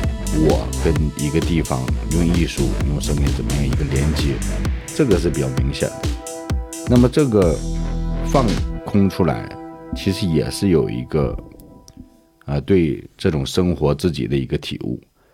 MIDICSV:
0, 0, Header, 1, 6, 480
1, 0, Start_track
1, 0, Key_signature, 1, "minor"
1, 0, Tempo, 461538
1, 36, Time_signature, 4, 2, 24, 8
1, 14548, End_track
2, 0, Start_track
2, 0, Title_t, "Ambient pad"
2, 0, Program_c, 0, 92
2, 0, Note_on_c, 0, 57, 79
2, 0, Note_on_c, 0, 60, 91
2, 0, Note_on_c, 0, 64, 84
2, 0, Note_on_c, 0, 71, 74
2, 3835, Note_off_c, 0, 57, 0
2, 3835, Note_off_c, 0, 64, 0
2, 3835, Note_off_c, 0, 71, 0
2, 3836, Note_off_c, 0, 60, 0
2, 3876, Note_on_c, 0, 76, 74
2, 3877, Note_on_c, 0, 64, 81
2, 3877, Note_on_c, 0, 79, 76
2, 3877, Note_on_c, 0, 83, 90
2, 7678, Note_off_c, 0, 64, 0
2, 7678, Note_off_c, 0, 76, 0
2, 7679, Note_off_c, 0, 79, 0
2, 7679, Note_off_c, 0, 83, 0
2, 7719, Note_on_c, 0, 64, 81
2, 7719, Note_on_c, 0, 76, 75
2, 7719, Note_on_c, 0, 83, 88
2, 7720, Note_on_c, 0, 79, 71
2, 12101, Note_off_c, 0, 76, 0
2, 12102, Note_off_c, 0, 64, 0
2, 12102, Note_off_c, 0, 79, 0
2, 12102, Note_off_c, 0, 83, 0
2, 14548, End_track
3, 0, Start_track
3, 0, Title_t, "Analog synth pad"
3, 0, Program_c, 1, 89
3, 0, Note_on_c, 1, 69, 74
3, 0, Note_on_c, 1, 76, 75
3, 0, Note_on_c, 1, 83, 92
3, 3879, Note_on_c, 1, 64, 69
3, 4206, Note_on_c, 1, 71, 92
3, 4518, Note_off_c, 1, 83, 0
3, 4761, Note_off_c, 1, 76, 0
3, 4951, Note_off_c, 1, 69, 0
3, 7705, Note_off_c, 1, 64, 0
3, 7717, Note_on_c, 1, 64, 75
3, 7718, Note_off_c, 1, 71, 0
3, 7805, Note_on_c, 1, 71, 74
3, 12099, Note_off_c, 1, 64, 0
3, 12187, Note_off_c, 1, 71, 0
3, 14548, End_track
4, 0, Start_track
4, 0, Title_t, "Wobble bass"
4, 0, Program_c, 2, 39
4, 36, Note_on_c, 2, 33, 103
4, 158, Note_off_c, 2, 33, 0
4, 180, Note_on_c, 2, 31, 98
4, 501, Note_off_c, 2, 31, 0
4, 517, Note_on_c, 2, 36, 102
4, 982, Note_off_c, 2, 36, 0
4, 1477, Note_on_c, 2, 33, 101
4, 1701, Note_off_c, 2, 33, 0
4, 1957, Note_on_c, 2, 33, 98
4, 2318, Note_off_c, 2, 33, 0
4, 2342, Note_on_c, 2, 33, 96
4, 2422, Note_off_c, 2, 33, 0
4, 2676, Note_on_c, 2, 31, 98
4, 3141, Note_off_c, 2, 31, 0
4, 3158, Note_on_c, 2, 33, 103
4, 3278, Note_off_c, 2, 33, 0
4, 3301, Note_on_c, 2, 36, 97
4, 3518, Note_off_c, 2, 36, 0
4, 3542, Note_on_c, 2, 33, 104
4, 3862, Note_off_c, 2, 33, 0
4, 3878, Note_on_c, 2, 28, 94
4, 3998, Note_off_c, 2, 28, 0
4, 4021, Note_on_c, 2, 38, 92
4, 4341, Note_off_c, 2, 38, 0
4, 4357, Note_on_c, 2, 31, 102
4, 4822, Note_off_c, 2, 31, 0
4, 5317, Note_on_c, 2, 28, 97
4, 5542, Note_off_c, 2, 28, 0
4, 7717, Note_on_c, 2, 28, 93
4, 9115, Note_off_c, 2, 28, 0
4, 14548, End_track
5, 0, Start_track
5, 0, Title_t, "Downlifter"
5, 0, Program_c, 3, 103
5, 3878, Note_on_c, 3, 60, 74
5, 7717, Note_off_c, 3, 60, 0
5, 14548, End_track
6, 0, Start_track
6, 0, Title_t, "Drums"
6, 37, Note_on_c, 9, 36, 112
6, 141, Note_off_c, 9, 36, 0
6, 277, Note_on_c, 9, 46, 101
6, 277, Note_on_c, 9, 51, 86
6, 381, Note_off_c, 9, 46, 0
6, 381, Note_off_c, 9, 51, 0
6, 516, Note_on_c, 9, 38, 119
6, 517, Note_on_c, 9, 36, 116
6, 620, Note_off_c, 9, 38, 0
6, 621, Note_off_c, 9, 36, 0
6, 757, Note_on_c, 9, 46, 90
6, 757, Note_on_c, 9, 51, 83
6, 861, Note_off_c, 9, 46, 0
6, 861, Note_off_c, 9, 51, 0
6, 997, Note_on_c, 9, 36, 114
6, 1101, Note_off_c, 9, 36, 0
6, 1237, Note_on_c, 9, 46, 105
6, 1237, Note_on_c, 9, 51, 81
6, 1341, Note_off_c, 9, 46, 0
6, 1341, Note_off_c, 9, 51, 0
6, 1476, Note_on_c, 9, 38, 120
6, 1477, Note_on_c, 9, 36, 118
6, 1580, Note_off_c, 9, 38, 0
6, 1581, Note_off_c, 9, 36, 0
6, 1717, Note_on_c, 9, 46, 91
6, 1717, Note_on_c, 9, 51, 82
6, 1821, Note_off_c, 9, 46, 0
6, 1821, Note_off_c, 9, 51, 0
6, 1957, Note_on_c, 9, 36, 113
6, 2061, Note_off_c, 9, 36, 0
6, 2197, Note_on_c, 9, 46, 111
6, 2197, Note_on_c, 9, 51, 84
6, 2301, Note_off_c, 9, 46, 0
6, 2301, Note_off_c, 9, 51, 0
6, 2436, Note_on_c, 9, 38, 123
6, 2437, Note_on_c, 9, 36, 125
6, 2540, Note_off_c, 9, 38, 0
6, 2541, Note_off_c, 9, 36, 0
6, 2676, Note_on_c, 9, 38, 65
6, 2677, Note_on_c, 9, 46, 91
6, 2677, Note_on_c, 9, 51, 83
6, 2780, Note_off_c, 9, 38, 0
6, 2781, Note_off_c, 9, 46, 0
6, 2781, Note_off_c, 9, 51, 0
6, 2917, Note_on_c, 9, 36, 116
6, 3021, Note_off_c, 9, 36, 0
6, 3157, Note_on_c, 9, 46, 107
6, 3157, Note_on_c, 9, 51, 82
6, 3261, Note_off_c, 9, 46, 0
6, 3261, Note_off_c, 9, 51, 0
6, 3301, Note_on_c, 9, 36, 61
6, 3396, Note_on_c, 9, 38, 122
6, 3397, Note_off_c, 9, 36, 0
6, 3397, Note_on_c, 9, 36, 122
6, 3500, Note_off_c, 9, 38, 0
6, 3501, Note_off_c, 9, 36, 0
6, 3637, Note_on_c, 9, 38, 88
6, 3637, Note_on_c, 9, 46, 88
6, 3637, Note_on_c, 9, 51, 83
6, 3741, Note_off_c, 9, 38, 0
6, 3741, Note_off_c, 9, 46, 0
6, 3741, Note_off_c, 9, 51, 0
6, 3877, Note_on_c, 9, 36, 114
6, 3981, Note_off_c, 9, 36, 0
6, 4117, Note_on_c, 9, 46, 102
6, 4221, Note_off_c, 9, 46, 0
6, 4356, Note_on_c, 9, 38, 121
6, 4357, Note_on_c, 9, 36, 117
6, 4460, Note_off_c, 9, 38, 0
6, 4461, Note_off_c, 9, 36, 0
6, 4597, Note_on_c, 9, 46, 92
6, 4701, Note_off_c, 9, 46, 0
6, 4837, Note_on_c, 9, 36, 116
6, 4941, Note_off_c, 9, 36, 0
6, 5077, Note_on_c, 9, 46, 103
6, 5181, Note_off_c, 9, 46, 0
6, 5316, Note_on_c, 9, 38, 122
6, 5317, Note_on_c, 9, 36, 119
6, 5420, Note_off_c, 9, 38, 0
6, 5421, Note_off_c, 9, 36, 0
6, 5556, Note_on_c, 9, 46, 89
6, 5660, Note_off_c, 9, 46, 0
6, 5797, Note_on_c, 9, 36, 119
6, 5901, Note_off_c, 9, 36, 0
6, 6036, Note_on_c, 9, 46, 113
6, 6140, Note_off_c, 9, 46, 0
6, 6275, Note_on_c, 9, 38, 123
6, 6277, Note_on_c, 9, 36, 123
6, 6379, Note_off_c, 9, 38, 0
6, 6381, Note_off_c, 9, 36, 0
6, 6517, Note_on_c, 9, 46, 93
6, 6621, Note_off_c, 9, 46, 0
6, 6757, Note_on_c, 9, 36, 116
6, 6861, Note_off_c, 9, 36, 0
6, 6996, Note_on_c, 9, 46, 105
6, 7100, Note_off_c, 9, 46, 0
6, 7141, Note_on_c, 9, 36, 64
6, 7236, Note_on_c, 9, 38, 122
6, 7237, Note_off_c, 9, 36, 0
6, 7237, Note_on_c, 9, 36, 124
6, 7340, Note_off_c, 9, 38, 0
6, 7341, Note_off_c, 9, 36, 0
6, 7477, Note_on_c, 9, 46, 89
6, 7581, Note_off_c, 9, 46, 0
6, 7717, Note_on_c, 9, 36, 105
6, 7717, Note_on_c, 9, 49, 83
6, 7821, Note_off_c, 9, 36, 0
6, 7821, Note_off_c, 9, 49, 0
6, 8677, Note_on_c, 9, 38, 59
6, 8781, Note_off_c, 9, 38, 0
6, 8820, Note_on_c, 9, 38, 72
6, 8917, Note_on_c, 9, 36, 85
6, 8924, Note_off_c, 9, 38, 0
6, 9021, Note_off_c, 9, 36, 0
6, 14548, End_track
0, 0, End_of_file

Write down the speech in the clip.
我跟一个地方用艺术、用声音怎么样一个连接，这个是比较明显的。那么这个放空出来，其实也是有一个啊、对这种生活自己的一个体悟，